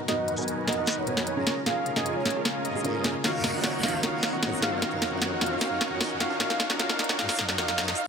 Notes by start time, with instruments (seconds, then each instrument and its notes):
Already playing: ambient pad B2 F#3 D#4 A#5, riser
0.07 felt piano B2 B3 D#4 A#4, supersaw synth D#4 F#4 A#4 B4 F#5, soft synth lead D#5, snare, closed hi-hat
0.28 closed hi-hat
0.37 felt piano B2 B3 D#4 A#4, supersaw synth D#4 F#4 A#4 B4 G#5
0.48 closed hi-hat
0.67 felt piano B2 B3 D#4 A#4, soft synth lead D#5, snare, closed hi-hat
0.73 closed hi-hat
0.77 supersaw synth D#4 F#4 A#4 B4 F#5
0.87 snare, closed hi-hat
0.98 soft synth lead C#5
1.06 felt piano B2 B3 D#4 B4, supersaw synth D#4 F#4 A#4 B4 G#5, closed hi-hat
1.17 snare
1.27 soft synth lead C#5, closed hi-hat
1.36 felt piano C#3 C#4 F4 G#4, supersaw synth C#4 F4 G#4 A#4 A#5
1.46 ambient pad C#3 G#3 F4, snare, closed hi-hat
1.65 felt piano C#3 C#4 F4 G#4, supersaw synth C#4 F4 G#4 A#4 F5, soft synth lead F5, snare, closed hi-hat
1.86 closed hi-hat
1.95 felt piano C#3 C#4 F4 G#4, supersaw synth C#4 F4 G#4 A#4 G#5, soft synth lead D#5, snare
2.06 closed hi-hat
2.16 soft synth lead C#5
2.24 felt piano C#3 C#4 F4 G#4, snare, closed hi-hat
2.30 closed hi-hat
2.35 supersaw synth C#4 F4 G#4 A#4 F5
2.45 snare, closed hi-hat
2.65 supersaw synth C#4 F4 G#4 A#4 D#5, closed hi-hat
2.74 felt piano C#3 C#4 F4 G#4
2.84 felt piano C#3 C#4 F4 A#4, closed hi-hat
2.94 supersaw synth C#4 F4 G#4 A#4 D#5
3.03 felt piano C#3 C#4 F4 G#4, snare, closed hi-hat
3.23 ambient pad D#2 F#4, felt piano D#3 C#4 F4 F#4, supersaw synth D#4 F#4 A#4 C#5 F5, soft synth lead F5, snare, closed hi-hat
3.44 snare, closed hi-hat
3.53 felt piano D#3 C#4 F4 F#4, supersaw synth D#4 F#4 A#4 C#5 F#5
3.64 snare, closed hi-hat
3.82 felt piano D#3 C#4 F4 F#4, soft synth lead F5, snare, closed hi-hat
3.88 closed hi-hat
3.93 supersaw synth D#4 F#4 A#4 C#5 F5
4.02 felt piano D#3 C#4 F4 F#4, supersaw synth D#4 F#4 A#4 C#5 F5, soft synth lead F5, snare, closed hi-hat
4.23 snare, closed hi-hat
4.32 felt piano D#3 C#4 F4 F#4, supersaw synth D#4 F#4 A#4 C#5 F#5
4.43 snare, closed hi-hat
4.61 felt piano D#3 C#4 F4 F#4, soft synth lead F5, snare, closed hi-hat
4.72 supersaw synth D#4 F#4 A#4 C#5 F5
4.81 ambient pad G#2 D#3 B3, felt piano D#3 C#4 F4 F#4, supersaw synth D#4 F#4 A#4 C#5 F5, soft synth lead F5, snare, closed hi-hat
5.02 snare, closed hi-hat
5.11 felt piano D#3 C#4 F4 F#4, supersaw synth D#4 F#4 A#4 C#5 F#5
5.22 snare, closed hi-hat
5.40 felt piano D#3 C#4 F4 F#4, soft synth lead F5, snare, closed hi-hat
5.46 closed hi-hat
5.51 supersaw synth D#4 F#4 A#4 C#5 F5
5.60 felt piano D#3 C#4 F4 F#4, supersaw synth D#4 F#4 A#4 C#5 F5, soft synth lead F5, snare, closed hi-hat
5.81 snare, closed hi-hat
5.90 felt piano D#3 C#4 F4 F#4, supersaw synth D#4 F#4 A#4 C#5 F#5
6.01 snare, closed hi-hat
6.19 ambient pad B2 F#3 D#4 A#4, felt piano D#3 C#4 F4 F#4, soft synth lead F5, snare, closed hi-hat
6.30 supersaw synth D#4 F#4 A#4 C#5 F5
6.39 felt piano D#3 C#4 F4 F#4, supersaw synth D#4 F#4 A#4 C#5 F5, soft synth lead F5, snare, closed hi-hat
6.50 snare
6.60 snare, closed hi-hat
6.69 felt piano D#3 C#4 F4 F#4, supersaw synth D#4 F#4 A#4 C#5 F#5, snare
6.78 felt piano D#3 C#4 F4 F#4, supersaw synth D#4 F#4 A#4 C#5 F5, soft synth lead F5, snare, closed hi-hat
6.89 snare
6.99 snare, closed hi-hat
7.04 felt piano D#3, closed hi-hat
7.09 felt piano C#4 F4 F#4, supersaw synth D#4 F#4 A#4 C#5 F#5, snare
7.18 felt piano D#3 C#4 F4 F#4, supersaw synth D#4 F#4 A#4 C#5 F5, soft synth lead F5, snare, closed hi-hat
7.29 snare
7.39 snare, closed hi-hat
7.47 felt piano D#3 C#4 F4 F#4, supersaw synth D#4 F#4 A#4 C#5 F#5, snare
7.57 felt piano D#3 C#4 F4 F#4, supersaw synth D#4 F#4 A#4 C#5 F5, soft synth lead F5, snare, closed hi-hat
7.68 snare
7.78 ambient pad C#3 G#3 F4, snare, closed hi-hat
7.87 felt piano D#3 C#4 F4, supersaw synth D#4 F4 A#4 C#5 F5, snare
7.98 soft synth lead F5